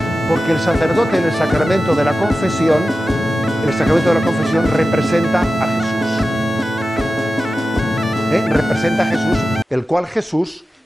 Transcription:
Already playing: bagpipes A2 A3 A4
0.15 snare
0.35 bagpipes B4, snare
0.55 snare
0.71 bagpipes A4 C#5, concert bass drum, snare
0.94 snare
1.10 bagpipes C#5 E5, snare
1.34 bagpipes D5
1.50 bagpipes F#5, concert bass drum, snare
1.54 bagpipes E5
1.59 bagpipes F#5
1.67 bagpipes E5
1.92 snare
2.10 bagpipes C#5, snare
2.23 bagpipes F#5
2.30 bagpipes E5, concert bass drum, snare
2.69 bagpipes C#5, snare
2.88 bagpipes B4, snare
3.07 bagpipes C#5, concert bass drum, snare
3.28 snare
3.44 bagpipes E5, snare
3.48 bagpipes B4
3.67 bagpipes A4, snare
3.83 bagpipes C#5 E5, concert bass drum, snare
4.06 snare
4.23 bagpipes E5, snare
4.27 bagpipes C#5
4.43 bagpipes D5 E5, snare
4.54 bagpipes A5
4.58 bagpipes F#5
4.64 bagpipes E5, concert bass drum, snare
5.03 snare
5.23 bagpipes C#5, snare
5.42 bagpipes E5, concert bass drum, snare
5.80 bagpipes C#5 F#5, snare
6.01 bagpipes B4, snare
6.19 bagpipes C#5 E5, concert bass drum, snare
6.40 snare
6.59 bagpipes B4, snare
6.78 bagpipes C#5, snare
6.82 bagpipes A4
6.97 bagpipes E5, concert bass drum, snare
7.01 bagpipes C#5
7.17 snare
7.38 bagpipes B4, snare
7.45 bagpipes A4
7.54 bagpipes B4, snare
7.76 bagpipes C#5, concert bass drum, snare
7.98 bagpipes E5
8.03 bagpipes D5
8.13 bagpipes E5, snare
8.36 snare
8.47 bagpipes A5
8.51 bagpipes G5, concert bass drum, snare
8.56 bagpipes F#5
8.76 bagpipes G5
8.94 snare
9.11 bagpipes A5, snare
9.15 bagpipes F#5
9.32 bagpipes E5, concert bass drum, snare
9.52 bagpipes G5, snare

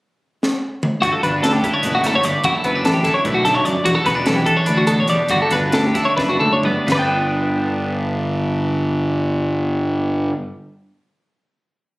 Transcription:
0.43 snare
0.83 mid tom
1.02 fingered electric bass G1, clean electric guitar G2 F#4, kick, closed hi-hat
1.12 clean electric guitar A4
1.23 fingered electric bass G1, clean electric guitar D4 B4, kick, closed hi-hat
1.43 fingered electric bass D2, clean electric guitar D3 A4, snare, closed hi-hat
1.53 clean electric guitar G4
1.64 clean electric guitar E4 A4, kick, closed hi-hat
1.74 clean electric guitar C#5
1.82 fingered electric bass F#1, clean electric guitar B2 B4, closed hi-hat
1.95 clean electric guitar F#4
2.04 clean electric guitar A2 A4, snare, closed hi-hat
2.15 clean electric guitar C#5
2.23 fingered electric bass G1, clean electric guitar G2 D5, closed hi-hat
2.44 fingered electric bass F#1, clean electric guitar F#2 E4 F#4, kick, closed hi-hat
2.55 clean electric guitar A4
2.64 fingered electric bass F#1, clean electric guitar B3 B4, kick, closed hi-hat
2.75 clean electric guitar D4
2.85 fingered electric bass A1, clean electric guitar D3 A4, snare, closed hi-hat
2.94 clean electric guitar G4
3.04 clean electric guitar E4 A4, kick, snare, closed hi-hat
3.14 clean electric guitar C#5
3.25 fingered electric bass B1, clean electric guitar A2 B4, kick, closed hi-hat
3.34 clean electric guitar F#4
3.45 clean electric guitar G2 A4, kick, snare, closed hi-hat
3.55 clean electric guitar C#5
3.64 clean electric guitar F#2 D5, fingered electric bass F#2, closed hi-hat
3.84 fingered electric bass E1, clean electric guitar E2 F#4, kick, closed hi-hat
3.95 clean electric guitar A4
4.05 fingered electric bass E1, clean electric guitar B3 B4, kick, snare, closed hi-hat
4.15 clean electric guitar D4
4.26 fingered electric bass B1, clean electric guitar E3 A4, snare, closed hi-hat
4.36 clean electric guitar G4
4.46 clean electric guitar A4, kick, closed hi-hat
4.57 clean electric guitar C#5
4.66 fingered electric bass D2, clean electric guitar D4 B4, closed hi-hat
4.77 clean electric guitar F#4
4.87 clean electric guitar B2 A4, closed hi-hat
5.00 clean electric guitar C#5
5.08 fingered electric bass E2, clean electric guitar G3 D5, closed hi-hat
5.28 fingered electric bass G1, clean electric guitar G2 F#4, kick, closed hi-hat
5.42 clean electric guitar A4
5.51 fingered electric bass G1, clean electric guitar D4 B4, kick, snare, closed hi-hat
5.72 fingered electric bass D2, clean electric guitar D3 A4, snare, closed hi-hat
5.86 clean electric guitar G4
5.94 clean electric guitar E4 A4, kick, snare, closed hi-hat
6.05 clean electric guitar C#5
6.17 fingered electric bass F#1, clean electric guitar D4 B4, kick, snare
6.29 clean electric guitar F#4
6.40 clean electric guitar D2 A4, mid tom
6.53 clean electric guitar C#5
6.63 fingered electric bass G2, clean electric guitar B3 D5, floor tom
6.86 fingered electric bass G1, clean electric guitar G2, snare, floor tom, china
6.92 clean electric guitar D3 B4 D5
6.97 clean electric guitar B3 G5
7.02 clean electric guitar D4

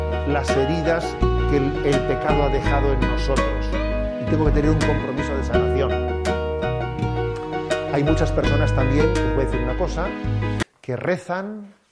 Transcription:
Already playing: upright bass D#2, ambient pad D#3 F#4, ukulele F#4 A#4 D#5 F#5, nylon-string guitar A#4
0.12 ukulele F#4 A#4 D#5 F#5
0.30 ukulele F#4 A#4 F#5
0.48 ukulele F#4 A#4 D#5 F#5, nylon-string guitar G#4, clap
0.84 upright bass B1, ukulele F#4 A#4 D#5 F#5
1.02 ukulele F#4 A#4 F#5
1.21 upright bass A#1, nylon-string guitar F#4
1.38 ukulele F#4 A#4 F#5
1.56 upright bass F#1
1.75 ukulele F#4 A#4 F#5
1.93 ukulele F#4 A#4 D#5 F#5, nylon-string guitar F#4, clap
2.28 upright bass F#1, ukulele F#4 A#4 D#5 F#5, nylon-string guitar G#4
2.64 upright bass G#1, ambient pad G#3 B3, ukulele D#4 G#4 A#4 B4
3.01 ukulele D#4 G#4 A#4 B4, nylon-string guitar B4
3.18 ukulele D#4 G#4 B4
3.37 ukulele D#4 G#4 A#4 B4, nylon-string guitar C#5, clap
3.72 ukulele D#4 G#4 A#4 B4, nylon-string guitar D#5
3.90 ukulele D#4 G#4 B4
4.27 upright bass G#1, ukulele D#4 G#4 B4
4.45 upright bass F#1
4.63 upright bass G#1, ukulele D#4 G#4 B4
4.81 upright bass G#1, ukulele D#4 G#4 A#4 B4, clap
4.99 ukulele D#4 G#4 B4
5.17 upright bass C#2, ukulele D#4 G#4 A#4 B4
5.53 upright bass D#2, ambient pad D#3 F#4, ukulele F#4 A#4 D#5 F#5, nylon-string guitar F#4
5.89 ukulele F#4 A#4 D#5 F#5
6.08 ukulele F#4 A#4 F#5
6.26 ukulele F#4 A#4 D#5 F#5, nylon-string guitar A#4, clap
6.62 upright bass B1, ukulele F#4 A#4 D#5 F#5
6.80 ukulele F#4 A#4 F#5
6.99 upright bass A#1, nylon-string guitar A#4
7.16 ukulele F#4 A#4 F#5
7.35 upright bass F#1
7.53 ukulele F#4 A#4 F#5
7.70 ukulele F#4 A#4 D#5 F#5, clap
7.88 ukulele F#4 A#4 F#5
8.06 upright bass F#1, ukulele F#4 A#4 D#5 F#5
8.43 upright bass G#1, ambient pad G#3 B3, ukulele D#4 G#4 B4, nylon-string guitar B4
8.78 ukulele D#4 G#4 A#4 B4
8.96 ukulele D#4 G#4 B4, nylon-string guitar A#4
9.15 ukulele D#4 G#4 A#4, clap
9.51 ukulele D#4 G#4 A#4 B4
9.69 ukulele D#4 G#4 B4
10.05 ukulele D#4 G#4 B4
10.24 upright bass G#1
10.42 ukulele D#4 G#4 B4

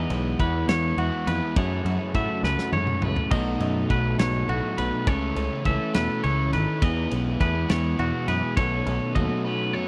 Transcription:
Already playing: clean electric guitar E2 E3 B3 D#4 G#4 D#5, overdriven electric guitar E3 G#3 B3
0.10 picked electric bass B1, overdriven electric guitar G#3 B3 E4, ride
0.40 picked electric bass E2, overdriven electric guitar E3 G#3 B3 E4, clean electric guitar E3 B3 B4, kick, ride
0.68 picked electric bass E2, overdriven electric guitar G#3 B3 E4, clean electric guitar C#5, snare, ride
0.97 picked electric bass E2, overdriven electric guitar E3 G#3 B3 E4, clean electric guitar F#4, ride
1.27 clean electric guitar E2 B4, picked electric bass F2, overdriven electric guitar G#3 B3 E4, ride
1.56 picked electric bass F#2, overdriven electric guitar F#2 C#3 F#3 A3 C#4, clean electric guitar F#2 A3 E4 G#4 C#5, kick, ride
1.85 picked electric bass F#2, overdriven electric guitar F#3 A3 C#4, clean electric guitar E4, ride
2.14 picked electric bass A2, overdriven electric guitar C#3 F#3 A3 C#4, clean electric guitar F#3 A3 E5, kick, ride
2.43 picked electric bass C#2, clean electric guitar F#2 B4, overdriven electric guitar F#3 A3 C#4, snare
2.59 snare
2.72 picked electric bass F#2, clean electric guitar G#2 C#5, overdriven electric guitar C#3 F#3 A3 C#4, high tom
2.87 mid tom
3.02 picked electric bass C#2, clean electric guitar A2 B4, overdriven electric guitar F#3 A3 C#4, mid tom
3.16 floor tom
3.31 picked electric bass B1, overdriven electric guitar B2 F#3 A3 D#4, clean electric guitar B2 A3 D#4 F#4 D#5, kick, crash
3.60 picked electric bass F#2, overdriven electric guitar F#3 A3 D#4, clean electric guitar D#4, ride
3.89 picked electric bass B1, overdriven electric guitar B2 F#3 A3 D#4, clean electric guitar F#3 A3 B4, kick, ride
4.18 picked electric bass B1, clean electric guitar G#2 C#5, overdriven electric guitar F#3 A3 D#4, snare, ride
4.47 picked electric bass B1, clean electric guitar A2 F#4, overdriven electric guitar B2 F#3 A3 D#4, ride
4.77 picked electric bass B1, clean electric guitar B2 B4, overdriven electric guitar F#3 A3 D#4, ride
5.07 picked electric bass C#2, overdriven electric guitar C#3 E3 A3 C#4 A4, clean electric guitar C#3 A3 C#4 C#5, kick, ride
5.36 picked electric bass C#2, overdriven electric guitar A3 C#4 A4, clean electric guitar C#4, ride
5.64 picked electric bass C#2, overdriven electric guitar E3 A3 C#4 A4, clean electric guitar E3 A3 E5, kick, ride
5.94 picked electric bass E2, clean electric guitar B2 B4, overdriven electric guitar A3 C#4 A4, snare, ride
6.22 picked electric bass C#2, clean electric guitar C#3 C#5, overdriven electric guitar E3 A3 C#4 A4, ride
6.53 picked electric bass G#1, clean electric guitar D#3 B4, overdriven electric guitar A3 C#4 A4, ride
6.81 clean electric guitar E2 B3 D#4 G#4 D#5, picked electric bass E2, overdriven electric guitar E3 G#3 B3 E4 G#4, kick, ride
7.10 picked electric bass B1, overdriven electric guitar B3 E4 G#4, clean electric guitar C#4, ride
7.40 picked electric bass E2, clean electric guitar E3 A3 B4, overdriven electric guitar G#3 B3 E4 G#4, kick, ride
7.55 clean electric guitar B3
7.68 picked electric bass E2, overdriven electric guitar B3 E4 G#4, clean electric guitar C#5, snare, ride
7.98 picked electric bass E2, clean electric guitar B2 F#4, overdriven electric guitar G#3 B3 E4 G#4, ride
8.28 picked electric bass F#2, overdriven electric guitar B3 E4 G#4, clean electric guitar G#4 B4, ride
8.56 picked electric bass B1, overdriven electric guitar B2 D#3 F#3 B3 D#4 A4, clean electric guitar B2 A3 C#4 C#5, kick, ride
8.86 picked electric bass B1, overdriven electric guitar F#3 B3 D#4 A4, clean electric guitar C#4, ride
9.15 picked electric bass D#2, overdriven electric guitar F#3 B3 D#4 A4, clean electric guitar F#3 A3 D#5, kick, ride
9.44 overdriven electric guitar F#3 B3 D#4 A4, clean electric guitar C#4 B4
9.73 clean electric guitar F#2 C#5, overdriven electric guitar F#3 B3 D#4 A4

